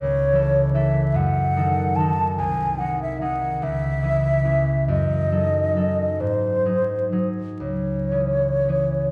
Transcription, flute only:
0.00 0.70 C#5 medium
0.75 1.18 E5 medium
1.16 1.98 F#5 medium
1.96 2.37 A5 medium
2.37 2.80 G#5 medium
2.79 2.99 F#5 medium
3.02 3.21 E5 medium
3.21 3.65 F#5 medium
3.63 4.89 E5 medium
4.90 6.22 D#5 medium
6.21 7.28 C5 medium
7.61 9.12 C#5 medium

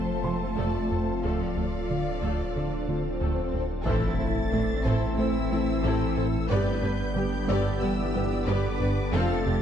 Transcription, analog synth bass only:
0.00 0.11 F3 medium
0.25 0.45 F3 medium
0.58 0.78 F2 medium
0.92 1.11 F2 medium
1.24 1.44 D2 medium
1.57 1.76 D2 medium
1.91 2.10 D3 medium
2.23 2.42 D2 medium
2.56 2.75 D3 medium
2.88 3.08 D3 medium
3.21 3.41 D2 medium
3.54 3.74 D2 medium
3.87 4.06 A2 medium
4.20 4.40 A2 medium
4.53 4.73 A3 medium
4.86 5.05 A2 medium
5.18 5.38 A3 medium
5.52 5.72 A3 medium
5.85 6.04 A2 medium
6.18 6.37 A2 medium
6.50 6.70 G2 medium
6.83 7.03 G2 medium
7.16 7.36 G3 medium
7.50 7.69 G2 medium
7.83 8.03 G3 medium
8.15 8.35 G3 medium
8.47 8.67 G2 medium
8.80 9.00 G2 medium
9.13 9.33 F2 loud
9.46 9.61 F2 medium

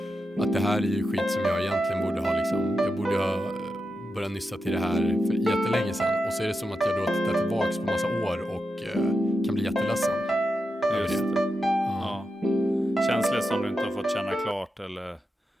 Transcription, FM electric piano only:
0.00 0.34 F3 medium
0.00 0.34 G#3 medium
0.00 0.34 C4 medium
0.00 0.35 F4 medium
0.00 0.35 G#4 medium
0.37 1.95 G3 medium
0.37 1.95 A3 medium
0.37 1.96 C4 medium
0.37 1.96 E4 medium
0.37 1.96 G4 medium
1.98 2.50 G3 soft
1.98 2.52 A3 soft
1.98 2.52 C4 soft
1.98 2.52 E4 soft
1.98 2.52 G4 medium
2.51 4.62 G3 medium
2.51 4.62 B3 medium
2.51 4.63 D4 medium
2.51 4.63 E4 medium
2.51 4.63 G4 medium
4.66 4.91 G3 medium
4.66 4.93 B3 medium
4.66 4.93 D4 medium
4.66 4.92 E4 medium
4.66 4.93 G4 medium
4.92 7.03 G3 medium
4.92 7.03 A3 medium
4.92 7.03 C4 medium
4.92 7.04 E4 medium
4.92 7.04 G4 medium
7.06 8.91 F3 medium
7.06 8.91 G#3 medium
7.06 8.91 C4 medium
7.06 8.92 F4 medium
7.06 8.92 G#4 medium
8.94 11.05 G3 medium
8.94 11.05 A3 medium
8.94 11.06 C4 medium
8.94 11.06 E4 medium
8.94 11.06 G4 medium
11.08 12.40 G3 medium
11.08 12.40 B3 medium
11.08 12.41 D4 medium
11.08 12.41 E4 medium
11.08 12.41 G4 medium
12.42 13.48 G3 medium
12.42 13.48 A3 medium
12.42 13.48 C4 medium
12.42 13.49 E4 medium
12.42 12.97 G4 medium
13.10 13.23 A4 medium
13.10 13.23 D5 medium
13.24 13.37 B4 medium
13.24 13.37 E5 medium
13.37 13.51 G4 medium
13.37 13.63 C5 medium
13.50 14.51 B3 medium
13.50 14.51 D4 medium
13.50 14.51 F4 medium
13.50 14.51 G4 medium

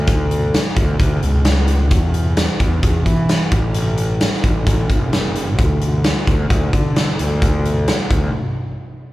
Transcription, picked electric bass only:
0.00 0.56 D2 medium
0.77 0.95 D2 medium
0.99 1.17 D2 medium
1.23 1.91 C#2 medium
1.91 2.44 E2 medium
2.60 2.78 E2 medium
2.83 3.01 E2 loud
3.06 3.41 E3 medium
3.52 4.23 A1 medium
4.44 4.62 A1 medium
4.67 4.85 A1 loud
4.90 5.58 F#1 medium
5.58 6.12 D2 loud
6.27 6.45 D2 medium
6.51 6.68 D2 loud
6.73 7.09 D3 medium
7.20 7.91 D2 medium
8.11 8.29 D2 medium

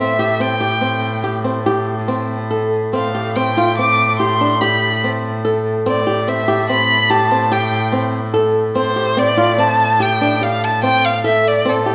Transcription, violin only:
0.00 0.42 E5 medium
0.41 1.24 G5 medium
2.94 3.37 F5 medium
3.35 3.77 G5 medium
3.78 4.17 D6 medium
4.19 4.62 C6 medium
4.61 5.03 B5 medium
5.87 6.30 D5 medium
6.28 6.69 E5 medium
6.70 7.12 B5 medium
7.10 7.54 A5 medium
7.52 7.94 G5 medium
8.76 9.21 C5 medium
9.19 9.61 D5 medium
9.59 10.03 A5 medium
10.02 10.44 G5 medium
10.43 10.65 F5 medium
10.64 10.83 A5 medium
10.84 11.06 G5 medium
11.05 11.25 F5 medium
11.27 11.49 E5 medium
11.48 11.70 D5 medium
11.69 11.94 A4 medium

